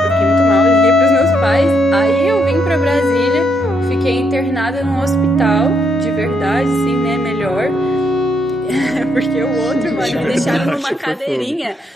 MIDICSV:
0, 0, Header, 1, 3, 480
1, 0, Start_track
1, 0, Tempo, 804290
1, 64, Time_signature, 12, 3, 24, 8
1, 2942, Tempo, 882353
1, 3902, Tempo, 842697
1, 4862, Tempo, 903614
1, 5342, Tempo, 970874
1, 6061, End_track
2, 0, Start_track
2, 0, Title_t, "Alto saxophone"
2, 0, Program_c, 0, 65
2, 61, Note_on_c, 0, 76, 93
2, 804, Note_on_c, 0, 73, 77
2, 813, Note_off_c, 0, 76, 0
2, 1500, Note_on_c, 0, 71, 86
2, 1509, Note_off_c, 0, 73, 0
2, 2211, Note_on_c, 0, 66, 62
2, 2220, Note_off_c, 0, 71, 0
2, 2691, Note_off_c, 0, 66, 0
2, 2935, Note_on_c, 0, 61, 64
2, 3174, Note_on_c, 0, 63, 71
2, 3182, Note_off_c, 0, 61, 0
2, 3662, Note_on_c, 0, 68, 69
2, 3670, Note_off_c, 0, 63, 0
2, 4362, Note_on_c, 0, 66, 67
2, 4370, Note_off_c, 0, 68, 0
2, 5083, Note_off_c, 0, 66, 0
2, 5086, Note_on_c, 0, 63, 63
2, 5816, Note_on_c, 0, 61, 50
2, 5824, Note_off_c, 0, 63, 0
2, 6061, Note_off_c, 0, 61, 0
2, 6061, End_track
3, 0, Start_track
3, 0, Title_t, "Harp"
3, 0, Program_c, 1, 46
3, 0, Note_on_c, 1, 42, 48
3, 0, Note_on_c, 1, 56, 35
3, 0, Note_on_c, 1, 63, 35
3, 5, Note_on_c, 1, 54, 38
3, 22, Note_on_c, 1, 57, 40
3, 40, Note_on_c, 1, 59, 40
3, 56, Note_on_c, 1, 61, 42
3, 65, Note_off_c, 1, 56, 0
3, 81, Note_off_c, 1, 63, 0
3, 710, Note_off_c, 1, 42, 0
3, 717, Note_on_c, 1, 42, 42
3, 726, Note_off_c, 1, 54, 0
3, 733, Note_on_c, 1, 54, 30
3, 743, Note_off_c, 1, 57, 0
3, 750, Note_on_c, 1, 57, 29
3, 757, Note_off_c, 1, 59, 0
3, 764, Note_on_c, 1, 59, 31
3, 775, Note_off_c, 1, 61, 0
3, 782, Note_on_c, 1, 61, 29
3, 1429, Note_off_c, 1, 42, 0
3, 1437, Note_on_c, 1, 42, 46
3, 1450, Note_off_c, 1, 54, 0
3, 1457, Note_on_c, 1, 54, 37
3, 1464, Note_off_c, 1, 57, 0
3, 1472, Note_on_c, 1, 57, 36
3, 1482, Note_off_c, 1, 59, 0
3, 1489, Note_on_c, 1, 59, 41
3, 1496, Note_off_c, 1, 61, 0
3, 1504, Note_on_c, 1, 61, 39
3, 2141, Note_off_c, 1, 42, 0
3, 2148, Note_on_c, 1, 42, 42
3, 2157, Note_off_c, 1, 54, 0
3, 2164, Note_on_c, 1, 54, 38
3, 2174, Note_off_c, 1, 57, 0
3, 2181, Note_on_c, 1, 57, 40
3, 2192, Note_off_c, 1, 59, 0
3, 2199, Note_on_c, 1, 59, 39
3, 2208, Note_off_c, 1, 61, 0
3, 2216, Note_on_c, 1, 61, 35
3, 2854, Note_off_c, 1, 42, 0
3, 2861, Note_on_c, 1, 42, 42
3, 2878, Note_on_c, 1, 52, 37
3, 2886, Note_off_c, 1, 54, 0
3, 2893, Note_on_c, 1, 54, 40
3, 2909, Note_on_c, 1, 58, 38
3, 2920, Note_off_c, 1, 61, 0
3, 2927, Note_on_c, 1, 61, 40
3, 2939, Note_off_c, 1, 57, 0
3, 2948, Note_off_c, 1, 59, 0
3, 3591, Note_off_c, 1, 42, 0
3, 3598, Note_on_c, 1, 42, 32
3, 3604, Note_off_c, 1, 52, 0
3, 3611, Note_on_c, 1, 52, 30
3, 3620, Note_off_c, 1, 54, 0
3, 3627, Note_on_c, 1, 54, 29
3, 3634, Note_off_c, 1, 58, 0
3, 3641, Note_on_c, 1, 58, 29
3, 3651, Note_off_c, 1, 61, 0
3, 3658, Note_on_c, 1, 61, 31
3, 4300, Note_on_c, 1, 35, 43
3, 4315, Note_on_c, 1, 51, 37
3, 4323, Note_off_c, 1, 54, 0
3, 4330, Note_on_c, 1, 54, 33
3, 4344, Note_on_c, 1, 59, 33
3, 4355, Note_off_c, 1, 61, 0
3, 4359, Note_off_c, 1, 42, 0
3, 4362, Note_on_c, 1, 61, 34
3, 4366, Note_off_c, 1, 52, 0
3, 4381, Note_off_c, 1, 58, 0
3, 5019, Note_off_c, 1, 35, 0
3, 5025, Note_on_c, 1, 35, 38
3, 5033, Note_off_c, 1, 51, 0
3, 5039, Note_on_c, 1, 51, 31
3, 5046, Note_off_c, 1, 54, 0
3, 5053, Note_on_c, 1, 54, 33
3, 5062, Note_off_c, 1, 59, 0
3, 5069, Note_on_c, 1, 59, 33
3, 5077, Note_off_c, 1, 61, 0
3, 5084, Note_on_c, 1, 61, 35
3, 5754, Note_on_c, 1, 37, 38
3, 5766, Note_on_c, 1, 52, 32
3, 5774, Note_off_c, 1, 54, 0
3, 5780, Note_on_c, 1, 54, 35
3, 5786, Note_off_c, 1, 59, 0
3, 5792, Note_on_c, 1, 59, 34
3, 5806, Note_on_c, 1, 63, 30
3, 5807, Note_off_c, 1, 35, 0
3, 5813, Note_off_c, 1, 51, 0
3, 6061, Note_off_c, 1, 37, 0
3, 6061, Note_off_c, 1, 52, 0
3, 6061, Note_off_c, 1, 54, 0
3, 6061, Note_off_c, 1, 59, 0
3, 6061, Note_off_c, 1, 61, 0
3, 6061, Note_off_c, 1, 63, 0
3, 6061, End_track
0, 0, End_of_file